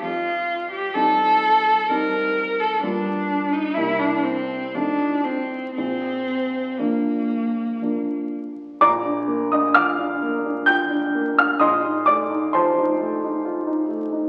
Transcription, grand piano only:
<<
  \new Staff \with { instrumentName = "Grand piano" } { \time 3/4 \key bes \major \tempo 4 = 64 r2. | r2. | r2. | <d'' bes'' d'''>8. <ees'' ees'''>16 <f'' d''' f'''>4 <g'' g'''>8. <f'' f'''>16 |
<ees'' c''' ees'''>8 <d'' d'''>8 <c'' a'' c'''>4. r8 | }
  \new Staff \with { instrumentName = "Grand piano" } { \time 3/4 \key bes \major f,4 <g c' ees'>4 <g c' ees'>4 | <g, g bes f'>4 <c, g bes e'>4 <f, f a ees'>4 | bes,,4 <f bes d'>4 <f bes d'>4 | bes,,16 d'16 bes16 d'16 f16 d'16 bes16 d'16 f'16 d'16 bes16 d'16 |
bes,,16 ees'16 a16 ees'16 f16 ees'16 a16 ees'16 f'16 ees'16 a16 ees'16 | }
>>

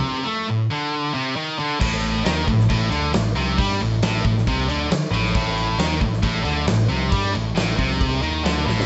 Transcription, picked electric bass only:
\new Staff \with { instrumentName = "Picked electric bass" } { \clef bass \time 4/4 \key a \minor \tempo 4 = 135 r1 | a,,4 dis,8 a,,8 a,,8 d,8 a,,8 c,8 | g,8 a,,8 a,,8 a,,8 c,8 d,8 r8 a,,8 | a,,4 dis,8 a,,8 a,,8 d,8 a,,8 c,8 |
g,8 a,,8 a,,8 c,4 dis,8 d,8 a,,8 | }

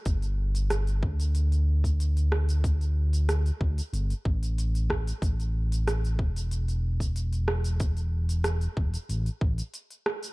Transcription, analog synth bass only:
\new Staff \with { instrumentName = "Analog synth bass" } { \clef bass \time 4/4 \key g \major \tempo 4 = 93 g,,4. d,2~ d,8~ | d,4. d,8 g,,8 a,,4. | a,,4. e,,2~ e,,8~ | e,,4. e,,8 a,,8 a,,8 r4 | }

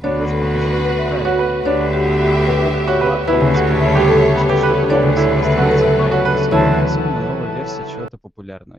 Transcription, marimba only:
\new Staff \with { instrumentName = "Marimba" } { \time 3/4 \key d \major \tempo 4 = 111 cis''16 r16 a'16 r8. b'16 e''16 r16 cis''16 r8 | cis''16 r16 g'16 r8. b'16 e''16 r16 cis''16 r8 | b'16 r16 g'16 r16 e''16 r16 a'16 e''16 r16 b'16 r16 g'16 | cis''16 r16 a'16 r16 e''16 r16 b'16 e''16 r16 cis''16 r16 a'16 |
cis''8 r2 r8 | }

